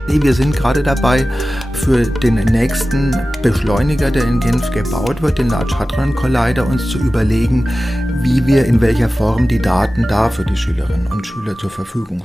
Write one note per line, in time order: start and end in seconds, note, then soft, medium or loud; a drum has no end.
0.00 2.44 G3 medium
0.00 2.44 D4 medium
0.00 5.89 G4 medium
0.00 0.52 A#4 medium
0.00 2.44 A#4 medium
0.00 0.96 G5 loud
0.00 0.28 F6 medium
0.10 0.31 G1 loud
0.10 0.73 G4 medium
0.10 kick loud
0.10 closed hi-hat medium
0.22 cross-stick loud
0.32 0.53 G1 loud
0.32 kick medium
0.32 closed hi-hat medium
0.53 1.79 G1 loud
0.53 1.17 A#4 medium
0.53 closed hi-hat medium
0.74 1.38 G4 medium
0.74 2.43 G6 loud
0.74 closed hi-hat medium
0.97 1.60 G5 loud
0.97 closed hi-hat medium
1.18 1.82 A#4 medium
1.18 closed hi-hat medium
1.39 2.03 G4 medium
1.39 closed hi-hat medium
1.61 2.25 G5 loud
1.61 finger snap loud
1.61 closed hi-hat medium
1.83 2.45 G1 loud
1.83 2.48 A#4 medium
1.83 kick loud
1.83 closed hi-hat medium
1.94 cross-stick loud
2.04 2.48 G4 medium
2.04 closed hi-hat medium
2.16 cross-stick loud
2.26 2.48 G5 loud
2.26 closed hi-hat medium
2.47 3.03 F1 loud
2.47 5.90 F3 medium
2.47 5.90 C4 medium
2.47 5.90 D#4 medium
2.47 3.12 F5 loud
2.47 2.88 A6 loud
2.47 kick loud
2.47 closed hi-hat medium
2.69 3.33 D#5 medium
2.69 closed hi-hat medium
2.81 cross-stick medium
2.91 3.12 G6 medium
2.91 closed hi-hat medium
3.02 3.53 G1 loud
3.13 4.40 F5 loud
3.13 3.73 F6 medium
3.13 closed hi-hat medium
3.34 3.98 D#5 medium
3.34 finger snap loud
3.34 closed hi-hat medium
3.55 3.76 F1 loud
3.55 4.19 F4 medium
3.55 kick loud
3.55 closed hi-hat medium
3.67 cross-stick loud
3.77 3.98 F1 loud
3.77 kick medium
3.77 closed hi-hat medium
3.99 5.24 F1 loud
3.99 4.61 D#5 medium
3.99 closed hi-hat medium
4.20 4.84 F4 medium
4.20 5.46 D#6 medium
4.20 closed hi-hat medium
4.42 5.05 F5 loud
4.42 closed hi-hat soft
4.47 closed hi-hat medium
4.53 cross-stick loud
4.53 closed hi-hat medium
4.58 closed hi-hat medium
4.63 5.27 D#5 medium
4.63 closed hi-hat medium
4.85 5.49 F4 medium
4.85 open hi-hat medium
5.06 5.70 F5 loud
5.06 finger snap loud
5.06 closed hi-hat medium
5.28 5.70 F1 loud
5.28 5.93 D#5 medium
5.28 kick loud
5.28 closed hi-hat medium
5.39 cross-stick loud
5.49 5.93 F4 medium
5.49 5.70 D6 medium
5.49 closed hi-hat medium
5.61 cross-stick loud
5.71 5.92 F1 loud
5.71 5.93 F5 loud
5.71 5.92 C6 medium
5.71 kick medium
5.71 closed hi-hat medium
5.93 6.97 A#1 loud
5.93 11.07 F3 medium
5.93 11.07 A#3 medium
5.93 11.07 D4 medium
5.93 6.57 D5 medium
5.93 6.34 A#6 medium
6.15 6.78 A#4 medium
6.36 6.57 A6 medium
6.58 7.86 D5 loud
6.58 7.19 F6 medium
6.79 7.43 A#4 medium
7.01 7.22 A#1 loud
7.01 7.65 D4 medium
7.23 7.43 A#1 loud
7.44 8.70 A#1 loud
7.44 8.08 A#4 medium
7.66 8.29 D4 medium
7.66 9.34 G6 medium
7.87 8.50 D5 loud
8.09 8.72 A#4 medium
8.30 8.94 D4 medium
8.52 9.16 D5 loud
8.74 9.36 A#1 loud
8.74 9.59 A#4 medium
8.95 10.24 D4 medium
9.17 9.37 D5 loud
9.38 9.94 A#1 loud
9.38 10.02 D5 loud
9.38 9.79 A#6 medium
9.60 10.23 A#4 medium
9.82 10.02 A6 medium
9.92 10.44 C2 loud
10.03 11.32 D5 loud
10.03 10.64 F6 medium
10.24 10.89 A#4 medium
10.46 10.67 A#1 loud
10.46 11.76 D4 medium
10.68 10.88 A#1 loud
10.89 11.10 A#1 loud
10.89 12.07 A#4 medium
11.11 12.07 D6 medium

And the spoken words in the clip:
Wir sind gerade dabei, für den nächsten Beschleuniger, der in Genf gebaut wird, den Large Hadron Collider, uns zu überlegen, wie wir in welcher Form die Daten da für die Schülerinnen und Schüler zur Verfügung